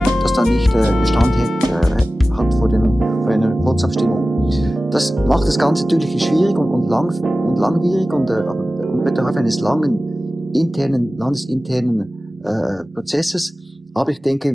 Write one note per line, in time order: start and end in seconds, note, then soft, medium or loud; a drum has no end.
0.00 0.34 F#1 medium
0.00 0.84 D#3 medium
0.00 0.84 F#3 medium
0.00 0.85 A3 medium
0.00 0.85 C4 medium
0.00 0.92 F4 medium
0.05 0.45 C5 loud
0.05 finger snap medium
0.05 snare loud
0.05 closed hi-hat medium
0.05 shaker medium
0.27 shaker soft
0.44 1.41 A1 medium
0.44 0.65 A#4 medium
0.44 closed hi-hat medium
0.44 shaker medium
0.66 1.97 A4 medium
0.66 kick medium
0.66 shaker soft
0.82 2.29 D#3 medium
0.82 2.29 F#3 medium
0.82 2.29 A3 medium
0.82 2.29 C4 medium
0.82 closed hi-hat medium
0.82 shaker medium
0.86 0.92 D#4 medium
0.92 2.33 F4 medium
1.05 shaker soft
1.21 kick medium
1.21 closed hi-hat medium
1.21 shaker medium
1.45 shaker medium
1.61 1.71 F#1 soft
1.61 finger snap medium
1.61 snare loud
1.61 closed hi-hat medium
1.61 shaker medium
1.83 1.97 F#1 medium
1.83 kick medium
1.83 snare soft
1.83 shaker medium
1.99 kick medium
1.99 closed hi-hat medium
2.20 2.35 A1 loud
2.20 kick loud
2.20 shaker soft
2.39 3.02 A#1 loud
2.39 2.95 D3 medium
2.39 2.95 G#3 medium
2.39 2.95 A#3 medium
2.39 2.96 C4 medium
2.39 2.96 F4 loud
3.00 3.89 D3 medium
3.00 3.90 G#3 medium
3.00 3.90 A#3 medium
3.00 3.90 C4 medium
3.00 3.90 F4 loud
3.59 3.89 F2 loud
3.95 5.45 D3 medium
3.95 5.46 G#3 medium
3.95 5.46 A#3 medium
3.95 5.46 C4 medium
3.95 4.77 F4 loud
4.38 4.68 C2 medium
4.76 4.98 A#4 medium
4.76 4.98 D5 medium
4.99 5.16 G#4 medium
4.99 5.15 C5 medium
5.17 5.49 G1 medium
5.17 5.39 G4 medium
5.17 5.38 A#4 medium
5.40 5.58 F4 medium
5.40 5.79 G#4 medium
5.57 6.16 D#3 medium
5.57 6.16 F#3 medium
5.57 6.17 A3 medium
5.57 6.17 C4 medium
5.57 6.17 F4 loud
6.20 7.17 D#3 medium
6.20 7.17 F#3 medium
6.20 7.17 A3 medium
6.20 7.17 C4 medium
6.20 7.18 F4 loud
7.23 8.89 D#3 medium
7.23 8.89 F#3 medium
7.23 8.89 A3 medium
7.23 8.90 C4 medium
7.23 8.13 F4 loud
8.11 8.36 C5 medium
8.11 8.36 D#5 medium
8.37 8.81 A4 medium
8.37 8.80 C5 medium
8.82 9.26 F#4 medium
8.82 9.26 A4 medium
8.98 12.29 D#3 medium
8.98 12.31 F#3 medium
9.03 12.34 A3 medium
9.03 12.36 C4 medium
9.03 12.38 F4 medium